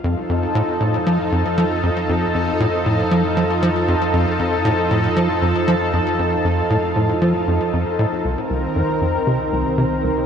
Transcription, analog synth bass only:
X:1
M:4/4
L:1/8
Q:1/4=117
K:Fmix
V:1 name="Analog synth bass" clef=bass
F,, F,, A,, A,, F, F,, F, F,, | F,, F,, A,, A,, F, F, F, F,, | F,, F,, A,, A,, F, F,, F, F,, | F,, F,, A,, A,, F, F,, F,, A,, |
C,, C,, F,, F,, C, C,, C, C,, |]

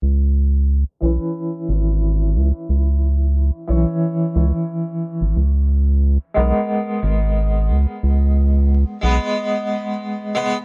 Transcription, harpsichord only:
X:1
M:4/4
L:1/8
Q:"Swing 16ths" 1/4=90
K:C#dor
V:1 name="Harpsichord"
z3 [E,CB]4- [E,CB]- | [E,CB]3 [E,Cc]4- [E,Cc] | z3 [G,B,A]4- [G,B,A]- | [G,B,A]3 [G,B,B]4 [G,B,B] |]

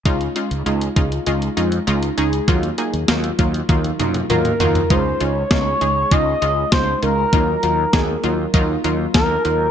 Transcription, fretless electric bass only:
X:1
M:4/4
L:1/16
Q:1/4=99
K:Db
V:1 name="Fretless electric bass" clef=bass
D,,2 z D,, D,,2 D,,2 D,,2 F,,2 D,,2 D,,2 | E,,2 z E,, E,,2 E,,2 E,,2 G,,2 E,,2 E,,2 | D,,2 D,,2 D,,2 D,,2 D,,2 D,,2 D,,2 D,,2 | E,,2 E,,2 E,,2 E,,2 E,,2 E,,2 E,,2 E,,2 |]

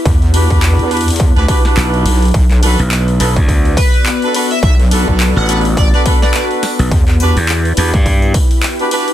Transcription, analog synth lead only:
X:1
M:4/4
L:1/16
Q:"Swing 16ths" 1/4=105
K:Bm
V:1 name="Analog synth lead"
z16 | z8 z2 B3 z2 e | e z4 f2 z d d z d d z3 | z16 |]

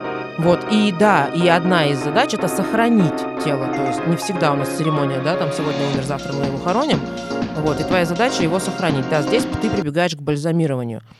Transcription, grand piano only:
X:1
M:4/4
L:1/16
Q:"Swing 16ths" 1/4=122
K:Bbm
V:1 name="Grand piano"
[C,CEGB] z2 [C,CEGB]2 [C,CEGB] z2 [C,CEGB]2 z [C,CEGB] z [C,CEGB]3 | [C,DEFG=A] z2 [C,DEFGA]2 [C,DEFGA] z2 [C,DEFGA]2 z [C,DEFGA] z [C,DEFGA]3 | [D,DFAc] z2 [D,DFAc]2 [D,DFAc] z2 [D,DFAc]2 z [D,DFAd]2 [D,DFAd] [B,,DFAd] z | [B,,DFAB] z2 [B,,DFAB]2 [B,,DFAB] z2 [B,,DFAB]2 z [B,,DFAB] z [C,EGBc]3 |
[C,EGBc] z2 [C,EGBc]2 [C,EGBc] z2 [C,EGBc]2 z [C,EGBc] z [C,EGBc]3 |]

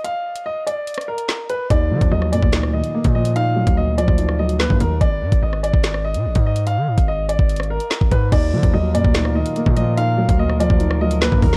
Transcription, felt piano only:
X:1
M:4/4
L:1/8
Q:1/4=145
K:Ebm
V:1 name="Felt piano" clef=bass
z8 | E F, G, B,, E E, B, F, | E G, B,, F, E G, B, E, | z8 |
z8 | E F, G, B,, E E, B, F, | E G, B,, F, E G, B, E, |]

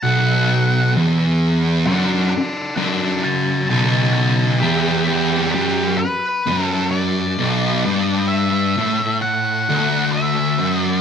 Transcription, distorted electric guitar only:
X:1
M:4/4
L:1/8
Q:1/4=65
K:Bm
V:1 name="Distorted electric guitar" clef=bass
B,,,2 E,,2 F,, z F,,2 | B,,,2 E,,2 F,, z F,,2 | B,,, G,,2 A,,2 D,,2 F,, |]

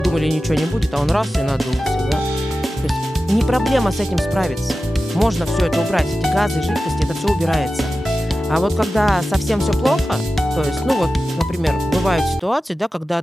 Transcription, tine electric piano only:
X:1
M:4/4
L:1/8
Q:1/4=116
K:D
V:1 name="Tine electric piano"
[CFGB]3 z4 [CFGA] | [DEGA]3 z2 [DEGA]3 | [DEGB]3 z2 [DEGcd]2 [CEFA]- | [CEFA]2 z3 [CEFA]3 |
[CEFA]3 z2 [CEFA]3 | [DEGA]3 z2 [DEGA]3 |]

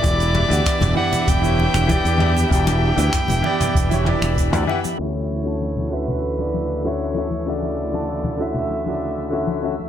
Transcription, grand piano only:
X:1
M:4/4
L:1/16
Q:1/4=97
K:D
V:1 name="Grand piano"
[E,EGd]3 [E,EGf]3 [E,EGd]3 [E,EGc]3 [E,EGd]2 [E,EGd] z | [E,EGd]3 [E,EGg]3 [E,EGd]3 [E,EGc] [E,EGd]3 [E,EGd] [E,EGf] z | [D,CFe]3 [D,CFa]3 [D,CFe]3 [C,D,Fd]3 [D,CFe]2 [D,CFe] z | [C,D,Fe]3 [C,D,Fa]3 [D,CFe]3 [C,D,Fd]3 [D,CFe]2 [D,CFe] z |]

